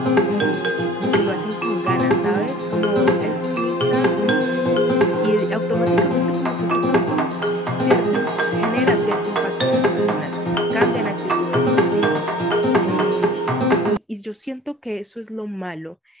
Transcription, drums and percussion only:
0.06 tambourine medium
0.17 cross-stick medium
0.17 tambourine medium
0.30 tambourine soft
0.54 tambourine medium
0.65 tambourine medium
0.78 tambourine soft
1.02 tambourine medium
1.14 cross-stick loud
1.14 tambourine medium
1.27 tambourine soft
1.51 tambourine medium
1.63 tambourine medium
1.75 tambourine soft
2.00 tambourine medium
2.11 cross-stick medium
2.11 tambourine medium
2.23 tambourine soft
2.48 tambourine medium
2.59 tambourine medium
2.71 tambourine soft
2.96 tambourine medium
3.07 cross-stick medium
3.07 tambourine medium
3.20 tambourine soft
3.44 tambourine medium
3.56 tambourine medium
3.69 tambourine soft
3.93 tambourine medium
4.04 cross-stick loud
4.04 tambourine medium
4.18 tambourine soft
4.41 tambourine medium
4.53 tambourine medium
4.65 tambourine soft
4.90 tambourine medium
5.01 cross-stick loud
5.01 tambourine medium
5.13 tambourine soft
5.39 tambourine medium
5.49 tambourine medium
5.62 tambourine soft
5.86 tambourine medium
5.97 cross-stick medium
5.97 tambourine medium
6.11 tambourine soft
6.34 tambourine medium
6.45 tambourine medium
6.45 darbuka tek medium
6.59 tambourine soft
6.69 darbuka ka medium
6.69 darbuka tek medium
6.82 tambourine medium
6.94 cross-stick loud
6.94 tambourine medium
6.94 darbuka tek medium
7.07 tambourine soft
7.18 darbuka tek medium
7.31 tambourine medium
7.42 tambourine medium
7.42 darbuka tek medium
7.55 tambourine soft
7.67 darbuka tek medium
7.80 tambourine medium
7.90 cross-stick medium
7.90 tambourine medium
7.90 darbuka tek medium
8.04 tambourine soft
8.14 darbuka tek medium
8.27 tambourine medium
8.27 darbuka ka medium
8.38 tambourine medium
8.38 darbuka tek medium
8.53 tambourine soft
8.63 darbuka tek medium
8.77 tambourine medium
8.87 cross-stick medium
8.87 tambourine medium
8.87 darbuka tek medium
9.01 tambourine soft
9.11 darbuka tek medium
9.25 tambourine medium
9.36 tambourine medium
9.36 darbuka tek medium
9.49 tambourine soft
9.60 darbuka tek medium
9.73 tambourine medium
9.84 cross-stick medium
9.84 tambourine medium
9.84 darbuka tek medium
9.98 tambourine soft
10.08 darbuka tek medium
10.22 tambourine medium
10.32 tambourine medium
10.32 darbuka tek soft
10.46 tambourine soft
10.57 darbuka ka medium
10.57 darbuka tek medium
10.71 tambourine medium
10.81 cross-stick medium
10.81 tambourine medium
10.81 darbuka tek medium
10.94 tambourine soft
11.05 darbuka tek medium
11.18 tambourine medium
11.30 tambourine medium
11.30 darbuka tek medium
11.43 tambourine soft
11.53 darbuka tek medium
11.68 tambourine medium
11.77 cross-stick medium
11.77 tambourine medium
11.77 darbuka tek medium
11.92 tambourine soft
12.03 darbuka tek medium
12.15 tambourine medium
12.15 darbuka ka medium
12.26 tambourine medium
12.26 darbuka tek medium
12.40 tambourine soft
12.50 darbuka ka medium
12.50 darbuka tek medium
12.63 tambourine medium
12.75 cross-stick medium
12.75 tambourine medium
12.75 darbuka tek medium
12.89 tambourine soft
12.99 darbuka tek medium
13.12 tambourine medium
13.23 cross-stick medium
13.23 tambourine soft
13.23 darbuka tek medium
13.35 tambourine soft
13.48 darbuka tek medium
13.60 tambourine medium
13.70 cross-stick medium
13.70 tambourine medium
13.70 darbuka tek medium
13.85 tambourine soft
13.85 darbuka ka medium

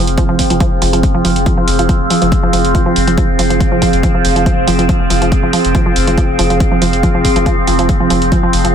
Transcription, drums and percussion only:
0.07 closed hi-hat medium
0.18 kick loud
0.18 closed hi-hat medium
0.39 kick medium
0.39 open hi-hat loud
0.50 closed hi-hat medium
0.60 kick loud
0.60 closed hi-hat medium
0.82 open hi-hat loud
0.93 closed hi-hat medium
1.03 kick loud
1.03 closed hi-hat medium
1.25 open hi-hat loud
1.36 closed hi-hat medium
1.46 kick loud
1.46 closed hi-hat medium
1.68 open hi-hat loud
1.79 closed hi-hat medium
1.89 kick loud
1.89 closed hi-hat medium
2.10 open hi-hat loud
2.22 closed hi-hat medium
2.32 kick loud
2.32 closed hi-hat medium
2.53 open hi-hat loud
2.65 closed hi-hat medium
2.75 kick loud
2.75 closed hi-hat medium
2.96 open hi-hat loud
3.07 closed hi-hat medium
3.18 kick loud
3.18 closed hi-hat medium
3.39 open hi-hat loud
3.50 closed hi-hat medium
3.60 kick loud
3.60 closed hi-hat medium
3.82 kick medium
3.82 open hi-hat loud
3.93 closed hi-hat medium
4.03 kick loud
4.03 closed hi-hat medium
4.25 open hi-hat loud
4.36 closed hi-hat medium
4.46 kick loud
4.46 closed hi-hat medium
4.68 open hi-hat loud
4.79 closed hi-hat medium
4.89 kick loud
4.89 closed hi-hat medium
5.10 open hi-hat loud
5.22 closed hi-hat medium
5.32 kick loud
5.32 closed hi-hat medium
5.53 open hi-hat loud
5.65 closed hi-hat medium
5.75 kick loud
5.75 closed hi-hat medium
5.96 open hi-hat loud
6.07 closed hi-hat medium
6.18 kick loud
6.18 closed hi-hat medium
6.39 open hi-hat loud
6.50 closed hi-hat medium
6.60 kick loud
6.60 closed hi-hat medium
6.82 open hi-hat loud
6.93 closed hi-hat medium
7.03 kick loud
7.03 closed hi-hat medium
7.25 kick medium
7.25 open hi-hat loud
7.36 closed hi-hat medium
7.46 kick loud
7.46 closed hi-hat medium
7.67 open hi-hat loud
7.79 closed hi-hat medium
7.89 kick loud
7.89 closed hi-hat medium
8.10 open hi-hat loud
8.22 closed hi-hat medium
8.32 kick loud
8.32 closed hi-hat medium
8.53 open hi-hat loud
8.65 closed hi-hat medium

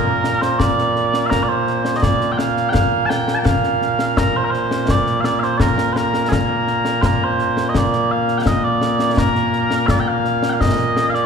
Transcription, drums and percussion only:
0.24 snare medium
0.42 snare medium
0.60 concert bass drum soft
0.60 snare medium
0.78 snare soft
0.96 snare soft
1.14 snare medium
1.31 concert bass drum soft
1.31 snare medium
1.67 snare soft
1.85 snare medium
2.03 concert bass drum medium
2.03 snare medium
2.21 snare soft
2.39 snare medium
2.57 snare soft
2.74 concert bass drum medium
2.74 snare medium
3.10 snare medium
3.28 snare medium
3.45 concert bass drum medium
3.45 snare medium
3.64 snare soft
3.82 snare soft
3.99 snare medium
4.17 concert bass drum medium
4.17 snare medium
4.54 snare soft
4.71 snare medium
4.88 concert bass drum medium
4.88 snare loud
5.06 snare soft
5.24 snare medium
5.43 snare soft
5.60 concert bass drum medium
5.60 snare medium
5.78 snare medium
5.96 snare medium
6.14 snare medium
6.32 concert bass drum medium
6.32 snare loud
6.67 snare soft
6.85 snare medium
7.02 concert bass drum medium
7.02 snare medium
7.39 snare soft
7.57 snare medium
7.75 concert bass drum medium
7.75 snare medium
7.93 snare soft
8.28 snare soft
8.46 concert bass drum medium
8.46 snare medium
8.81 snare medium
8.99 snare medium
9.17 concert bass drum medium
9.17 snare medium
9.35 snare soft
9.53 snare soft
9.70 snare medium
9.88 concert bass drum medium
9.88 snare medium
10.25 snare soft
10.43 snare medium
10.61 concert bass drum medium
10.61 snare medium
10.79 snare soft
10.97 snare medium
11.14 snare soft

